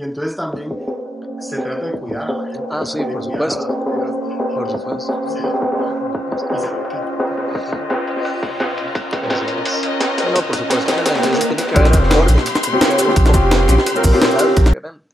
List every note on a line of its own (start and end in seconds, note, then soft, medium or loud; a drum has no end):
0.53 6.11 A#3 medium
0.53 8.91 C#4 medium
0.53 8.91 G4 medium
0.53 8.91 C5 medium
0.53 kick loud
0.53 closed hi-hat medium
0.53 ride medium
0.70 kick loud
0.70 snare soft
0.70 closed hi-hat medium
0.70 ride medium
0.80 snare soft
0.87 snare loud
0.87 closed hi-hat medium
0.87 ride medium
0.97 snare soft
1.05 closed hi-hat medium
1.05 ride medium
1.15 ride soft
1.22 closed hi-hat medium
1.22 ride medium
1.40 closed hi-hat medium
1.40 ride medium
1.58 snare loud
1.58 closed hi-hat medium
1.58 ride medium
1.76 snare soft
1.76 closed hi-hat medium
1.76 ride medium
1.86 snare soft
1.93 kick loud
1.93 closed hi-hat medium
1.93 ride medium
2.11 kick loud
2.11 closed hi-hat medium
2.11 ride medium
2.28 snare loud
2.28 closed hi-hat medium
2.28 ride medium
2.46 closed hi-hat medium
2.46 ride medium
2.56 snare soft
2.63 closed hi-hat medium
2.63 ride medium
2.81 kick loud
2.81 closed hi-hat medium
2.81 open hi-hat medium
2.99 snare loud
2.99 closed hi-hat medium
2.99 ride medium
3.16 closed hi-hat medium
3.16 ride medium
3.25 ride soft
3.34 kick loud
3.34 closed hi-hat medium
3.34 ride medium
3.51 kick loud
3.51 snare soft
3.51 closed hi-hat medium
3.51 ride medium
3.60 snare soft
3.69 snare loud
3.69 closed hi-hat medium
3.69 ride medium
3.78 snare soft
3.86 snare loud
3.86 closed hi-hat medium
3.86 ride medium
3.96 snare medium
3.96 ride medium
4.04 closed hi-hat medium
4.04 ride medium
4.22 closed hi-hat medium
4.31 ride medium
4.39 snare loud
4.39 closed hi-hat medium
4.39 ride medium
4.56 snare soft
4.56 closed hi-hat medium
4.56 ride medium
4.66 snare soft
4.74 kick loud
4.74 closed hi-hat medium
4.74 ride medium
4.92 kick loud
4.92 closed hi-hat medium
4.92 ride medium
5.09 snare loud
5.09 closed hi-hat medium
5.09 ride medium
5.27 closed hi-hat medium
5.27 ride medium
5.44 snare medium
5.44 closed hi-hat medium
5.44 ride medium
5.54 snare medium
5.54 ride medium
5.62 kick loud
5.62 snare medium
5.62 closed hi-hat medium
5.62 ride medium
5.72 snare loud
5.72 ride medium
5.79 snare loud
5.79 closed hi-hat medium
5.79 ride medium
5.97 closed hi-hat medium
5.97 ride medium
6.06 ride soft
6.14 11.72 F4 medium
6.14 8.93 D#5 medium
6.14 kick loud
6.14 closed hi-hat medium
6.14 ride medium
6.31 kick loud
6.31 snare soft
6.31 closed hi-hat medium
6.31 ride medium
6.42 snare soft
6.49 snare loud
6.49 closed hi-hat medium
6.49 ride medium
6.59 snare soft
6.67 closed hi-hat medium
6.67 ride medium
6.77 ride soft
6.84 closed hi-hat medium
6.84 ride medium
7.02 closed hi-hat medium
7.02 ride medium
7.20 snare loud
7.20 closed hi-hat medium
7.20 ride medium
7.37 snare soft
7.37 closed hi-hat medium
7.37 ride medium
7.47 snare soft
7.55 kick loud
7.55 closed hi-hat medium
7.55 ride medium
7.72 kick loud
7.72 closed hi-hat medium
7.72 ride medium
7.90 snare loud
7.90 closed hi-hat medium
7.90 ride medium
8.07 closed hi-hat medium
8.07 ride medium
8.16 snare soft
8.25 closed hi-hat medium
8.25 ride medium
8.43 kick medium
8.43 closed hi-hat medium
8.43 open hi-hat medium
8.60 snare loud
8.60 closed hi-hat medium
8.60 ride medium
8.78 closed hi-hat medium
8.78 ride medium
8.87 ride soft
8.95 11.73 C#4 medium
8.95 11.73 A#4 medium
8.95 11.73 D#5 medium
8.95 kick loud
8.95 closed hi-hat medium
8.95 ride medium
9.12 kick medium
9.12 snare soft
9.12 closed hi-hat medium
9.12 ride medium
9.22 snare soft
9.30 snare loud
9.30 closed hi-hat medium
9.30 ride medium
9.40 snare soft
9.48 closed hi-hat medium
9.48 ride medium
9.57 ride soft
9.65 closed hi-hat medium
9.65 ride medium
9.83 closed hi-hat medium
9.83 ride medium
10.00 snare loud
10.00 closed hi-hat medium
10.00 ride medium
10.18 snare medium
10.18 closed hi-hat medium
10.18 ride medium
10.27 snare soft
10.35 kick loud
10.35 closed hi-hat medium
10.35 ride medium
10.53 kick loud
10.53 closed hi-hat medium
10.53 ride medium
10.70 snare loud
10.70 closed hi-hat medium
10.70 ride medium
10.88 snare loud
10.88 closed hi-hat medium
10.88 ride medium
10.98 ride medium
11.05 snare loud
11.05 closed hi-hat medium
11.05 ride medium
11.05 swell medium
11.15 snare loud
11.15 ride medium
11.23 kick medium
11.23 snare medium
11.23 closed hi-hat medium
11.23 ride medium
11.32 snare loud
11.32 ride medium
11.41 closed hi-hat medium
11.41 ride medium
11.50 kick medium
11.58 snare soft
11.58 closed hi-hat medium
11.58 ride medium
11.67 snare soft
11.75 11.95 A#1 loud
11.75 12.28 C4 loud
11.75 12.28 C#4 medium
11.75 12.29 F4 medium
11.75 14.73 G4 medium
11.75 12.29 G4 loud
11.75 14.54 C6 medium
11.75 kick loud
11.75 closed hi-hat medium
11.75 ride medium
11.85 snare soft
11.85 cabasa soft
11.93 12.27 F1 loud
11.93 kick loud
11.93 snare soft
11.93 closed hi-hat medium
11.93 ride medium
11.93 cabasa medium
12.03 snare soft
12.11 snare loud
12.11 closed hi-hat medium
12.11 ride medium
12.21 snare soft
12.28 12.37 A#1 medium
12.28 closed hi-hat medium
12.28 ride medium
12.28 cabasa medium
12.38 snare soft
12.38 ride soft
12.46 closed hi-hat loud
12.46 ride loud
12.55 snare soft
12.55 cabasa soft
12.63 closed hi-hat medium
12.63 ride medium
12.63 cabasa medium
12.72 13.06 C4 medium
12.72 13.06 C#4 medium
12.72 13.06 F4 medium
12.72 13.06 G4 medium
12.81 snare loud
12.81 closed hi-hat medium
12.81 ride medium
12.91 cabasa soft
12.98 13.20 G4 medium
12.98 snare soft
12.98 closed hi-hat medium
12.98 ride medium
12.98 cabasa medium
13.08 13.32 C4 medium
13.08 13.32 C#4 medium
13.08 13.32 F4 medium
13.08 13.32 G4 medium
13.08 snare soft
13.16 13.35 A#1 loud
13.16 kick loud
13.16 closed hi-hat medium
13.16 ride medium
13.26 snare medium
13.26 cabasa soft
13.33 13.68 F1 loud
13.33 13.67 C4 loud
13.33 13.67 C#4 medium
13.33 13.67 F4 medium
13.33 13.67 G4 loud
13.33 kick loud
13.33 closed hi-hat medium
13.33 ride medium
13.33 cabasa medium
13.44 13.64 G4 medium
13.51 snare loud
13.51 closed hi-hat medium
13.51 ride medium
13.68 13.77 A#1 medium
13.68 13.75 C4 medium
13.68 13.75 C#4 medium
13.68 13.75 F4 medium
13.68 13.76 G4 loud
13.68 closed hi-hat medium
13.68 ride medium
13.68 cabasa medium
13.78 snare soft
13.86 closed hi-hat medium
13.86 ride loud
13.95 14.11 C4 medium
13.95 14.11 C#4 medium
13.95 14.11 F4 medium
13.95 14.12 A#4 loud
13.95 cabasa soft
14.04 14.13 A#1 loud
14.04 14.25 A#4 medium
14.04 kick loud
14.04 closed hi-hat medium
14.04 open hi-hat medium
14.04 cabasa medium
14.12 14.73 C4 medium
14.12 14.73 C#4 medium
14.12 14.73 F4 medium
14.12 14.73 G4 loud
14.21 snare loud
14.21 closed hi-hat medium
14.21 ride medium
14.31 cabasa soft
14.39 14.73 G4 medium
14.39 closed hi-hat medium
14.39 ride medium
14.39 cabasa medium
14.49 ride soft
14.56 14.73 A#1 loud
14.56 14.73 A#5 medium
14.56 kick loud
14.56 closed hi-hat medium
14.56 ride medium
14.66 snare medium
14.66 cabasa soft